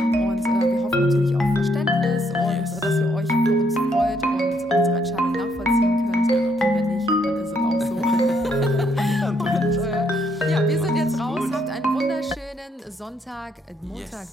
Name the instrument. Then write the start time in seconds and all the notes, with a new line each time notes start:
marimba
Already playing: C#5
0.00 A#3
0.14 D#5
0.45 A#3
0.61 C5
0.93 C#3 F4
1.40 G#3
1.56 G4
1.87 F3
2.03 A#4
2.35 F3
2.83 D#3 G4
3.30 A#3
3.46 G#4
3.76 C4
3.92 F5
4.24 C4
4.39 C#5
4.71 F3 G#4
5.18 C4
5.34 A#4
5.66 A#3
5.82 D#5
6.14 A#3
6.29 C5
6.61 G#3 C5
7.08 D#4
7.24 C#5
7.56 A#3
7.71 C#5
8.03 A#3
8.19 C5
8.51 C#3 G#4
8.67 G4
8.98 G#3
9.46 F3
9.62 G#4
9.93 F3
10.09 G4
10.41 D#3 A#4
10.57 G#4
10.89 A#3
11.37 C4
11.53 D#5
11.84 C4
12.00 C#5
12.31 F3 C5